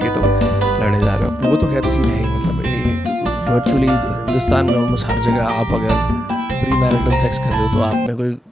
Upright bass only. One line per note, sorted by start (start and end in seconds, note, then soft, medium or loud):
0.01 0.20 G1 medium
0.21 0.50 G1 medium
0.51 0.80 G1 medium
0.82 1.01 G1 medium
1.02 1.21 G1 loud
1.22 1.42 D2 medium
1.63 1.82 C2 loud
1.83 2.12 C2 medium
2.14 2.43 C2 medium
2.44 2.63 C2 medium
2.64 2.83 C2 loud
2.84 3.04 F2 medium
3.25 3.44 A#1 medium
3.46 3.75 A#1 medium
3.77 4.05 A#1 medium
4.07 4.26 A#1 medium
4.27 4.46 A#1 loud
4.47 4.66 F2 medium
4.88 5.07 A#1 loud
5.08 5.37 A#1 medium
5.38 5.67 A#1 medium
5.69 5.88 A#1 medium
5.89 6.08 A#1 loud
6.09 6.28 G2 medium
6.50 6.69 C2 loud
6.69 6.99 C2 medium
7.00 7.29 C2 medium
7.31 7.50 C2 medium
7.50 7.70 C2 loud
7.71 7.91 G2 medium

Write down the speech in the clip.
कि तुम लड़े जा रहे हो। वो तो खैर सीन है ही मतलब वर्चुअली हिंदुस्तान में ऑलमोस्ट हर जगह आप अगर प्री मैरिटल सेक्स कर रहे हो तो आप में कोई